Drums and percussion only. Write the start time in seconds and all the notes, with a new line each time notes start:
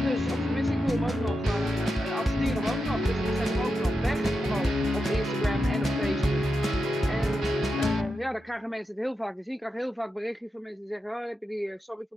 0.28 snare
0.68 mid tom
0.88 snare
1.08 snare
1.27 floor tom
1.46 kick, crash
1.67 closed hi-hat
1.77 closed hi-hat
1.86 snare, closed hi-hat
1.96 kick
2.06 closed hi-hat
2.17 closed hi-hat
2.26 kick, closed hi-hat
2.46 kick, snare, closed hi-hat
2.56 closed hi-hat
2.66 snare, closed hi-hat
2.85 closed hi-hat
3.06 kick, closed hi-hat
3.25 closed hi-hat
3.36 closed hi-hat
3.45 snare, closed hi-hat
3.55 kick
3.65 closed hi-hat
3.75 closed hi-hat
3.84 kick, closed hi-hat
4.04 kick, snare, closed hi-hat
4.15 closed hi-hat
4.24 snare, closed hi-hat
4.44 closed hi-hat
4.55 closed hi-hat
4.64 kick, closed hi-hat
4.84 closed hi-hat
4.94 closed hi-hat
5.04 snare, closed hi-hat
5.14 kick
5.25 closed hi-hat
5.34 closed hi-hat
5.44 kick, closed hi-hat
5.63 kick, closed hi-hat
5.74 closed hi-hat
5.84 snare, closed hi-hat
6.03 closed hi-hat
6.23 kick, closed hi-hat
6.43 closed hi-hat
6.53 closed hi-hat
6.63 snare, closed hi-hat
6.73 kick
6.83 closed hi-hat
6.93 closed hi-hat
7.03 kick, closed hi-hat
7.23 kick, snare, closed hi-hat
7.33 closed hi-hat
7.44 snare
7.63 snare
7.83 snare, floor tom, ride bell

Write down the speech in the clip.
Dus, of tenminste, ik doe hem ook nog, adverteer hem ook nog. Dus ik zet hem ook nog weg, gewoon op Instagram en op Facebook. En ja, dan krijgen mensen het heel vaak te zien. Ik krijg heel vaak berichtjes van mensen die zeggen: Oh, heb je die, sorry voor